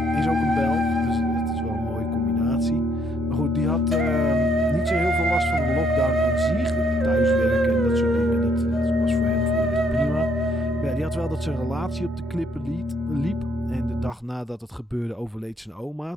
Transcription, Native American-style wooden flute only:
Already playing: G5
3.91 D#5
4.00 F5
4.07 D#5
4.86 F5
5.58 D#5
6.71 D#5
7.01 C5
7.70 A#4
8.72 D#5

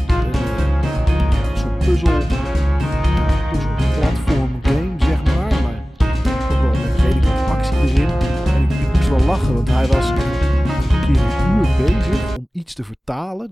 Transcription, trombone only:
0.09 F4
0.34 C#4
0.84 D#4
1.09 D#4
1.34 C#4
2.07 F4
2.32 C#4
2.82 D#4
3.56 D#4
3.81 G#3
4.03 C#4
4.27 C#4
4.66 C#4
5.01 C#4
5.26 C#4
5.51 C#4
6.01 D#4
6.26 C4
6.75 C#4
7.00 C#4
7.24 C4
7.73 F3
7.98 F3
8.47 F#3
8.71 G#3
9.92 F4
10.18 C#4
10.69 D#4
10.94 D#4
11.17 C#4
11.67 G#3
11.91 G#3

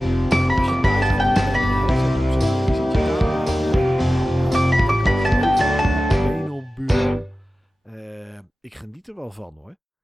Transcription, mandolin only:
0.32 D6
0.50 B5
0.68 D6
0.84 B5
1.02 A5
1.20 G5
1.36 A5
1.54 D5 B5
4.55 D6
4.72 B5
4.89 D6
5.07 B5
5.25 A5
5.43 G5
5.60 A5
5.79 A5

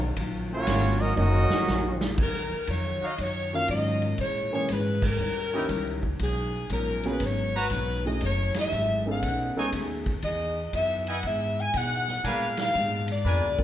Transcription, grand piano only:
3.53 D#3 F#3 A#3 C#4 F4
4.53 E3 G#3 A#3 C#4 G#4
5.53 E3 A#3 C#4 D#4 G4
7.05 F#3 A#3 B3 C#4 G#4
8.06 F#3 A3 C#4 E4 G#4
9.06 B3 C#4 D#4 G#4 A4
9.57 G#3 B3 C#4 D#4 A4
13.59 G#3 B3 D4 F4 A#4

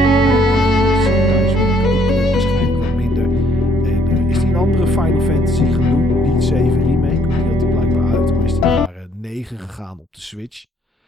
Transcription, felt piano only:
Already playing: F#2 C#3
0.06 A3
0.31 A4
0.56 C#4
0.81 A3
1.07 F#2
1.33 C#3
1.59 A3
1.83 A4
2.09 C#4
2.35 A3
2.60 E2
2.85 B3
3.11 D4 G4
3.36 B2
3.61 D4 G4
3.86 B3
4.11 E2
4.35 B2
4.61 D4 G4
4.85 B3
5.09 D4 G4
5.34 B2
5.59 E2
5.84 B3
6.10 D4 G4
6.35 B2
6.59 D4 G4
6.85 B3
7.10 E2
7.36 B2
7.62 D4 G4
7.88 B3
8.13 D4 G4 C#5
8.38 B2
8.62 E2 E5

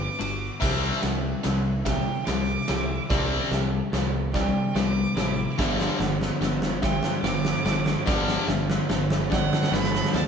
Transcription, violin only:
Already playing: D6
1.85 G5
2.26 D6
4.32 G5
4.75 D6
6.80 G5
7.23 D6
9.31 F#5
9.73 B5
10.15 A5

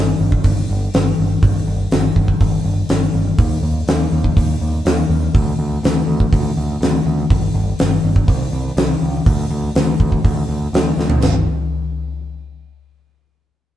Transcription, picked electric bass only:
Already playing: G1
0.20 G1
0.44 G1
0.69 G1
0.94 G1
1.19 G1
1.43 G1
1.67 G1
1.91 G1
2.16 G1
2.41 G1
2.64 G1
2.89 G1
3.14 G1
3.38 D#2
3.63 D#2
3.87 D#2
4.12 D#2
4.36 D#2
4.61 D#2
4.85 D#2
5.09 D#2
5.34 D2
5.59 D2
5.83 D2
6.07 D2
6.33 D2
6.57 D2
6.81 D2
7.06 D2
7.31 G1
7.54 G1
7.80 G1
8.03 G1
8.27 C2
8.52 C2
8.77 C2
9.02 C#2
9.26 D2
9.50 D2
9.75 D2
10.00 D2
10.24 D2
10.49 D2
10.73 D2
10.97 D2
11.23 G1

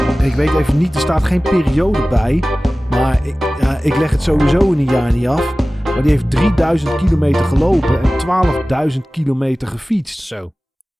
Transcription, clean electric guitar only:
0.47 D#4 G4 C5 D#5
0.96 D#4 G4 C5 D#5
1.46 D#4 G4 C5 D#5
1.94 D#4 G4 C5 D#5
2.43 D4 G4 B4 D5
2.92 D4 G4 B4 D5
3.41 D4 G4 B4 D5
3.91 D4 G4 B4 D5
4.40 C4 F4 G#4 C5
4.88 C4 F4 G#4 C5
5.37 C4 F4 G#4 C5
5.86 C4 F4 G#4 C5
6.36 D4 F4 A#4 D5
6.86 D4 F4 A#4 D5
7.06 muted clean electric guitar stroke
7.34 D4 F4 A#4 D5
7.83 D4 F4 A#4 D5
8.04 C4 E4 G4 C5
8.43 C4 E4 G4 C5

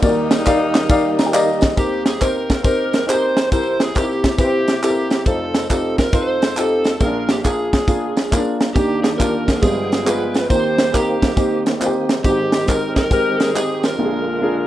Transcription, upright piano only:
0.02 D#2 D#3 A#3 D#4 F#4 A#4 D5
0.08 G4
0.46 D#4 G4 A#4 D5 F5
0.89 D#4 G4 A#4 D5 F5
1.18 A#5
1.26 G5
1.33 D#4 G4 A#4 D5 D#5 F5
1.62 D#5
1.76 D#2 D#3 C4 D#4 G4 A#4
2.20 C4 D#4 G4 C5
2.63 C4 D#4 G4 C5
3.06 C4 D#4 G4 G#4
3.13 A#4
3.51 C2 C3 C4 E4 G4 A#4
3.95 C4 D#4 G4 A#4
4.01 E4
4.38 C4 E4 G4 B4
4.45 C5
4.82 C4 E4 G4 A4
4.89 A#4
5.26 F1 F2 C4 D#4 F4 A4
5.70 C4 D#4 F4 G4
6.13 C4 D#4 F4 C5
6.57 C4 D#4 F4 G4
7.00 A#1 A#2 A#3 C#4 F4 G#4
7.06 D4
7.44 A#3 D4 F4 G#4
7.87 A#3 D4 F4 G#4
8.31 A#3 C#4 F4 A#4
8.37 D4
8.75 D#2 D#3 A#3 D4 G4
9.19 A#3 D4 F4 G4
9.62 G1 G2 G3 G#3 B3 F4
10.05 G#3 B3 F4 G#4
10.49 D#2 D#3 A#3 C4 D#4 F4
10.55 G4
10.93 A#3 C4 D#4 A#4
11.36 A#3 C4 D#4 G4
11.80 A#3 C4 D#4 F4
11.86 G4
12.23 G#1 G#2 G#3 C4 D#4 F#4
12.30 G4
12.66 G#3 C4 D#4 A#4
13.10 G#3 C4 D#4 G4
13.54 G#3 C4 D#4 G4
13.98 A#1 A#2 A#3 D4 F4 G4
14.05 G#4
14.42 A#3 D4 F4 G#4

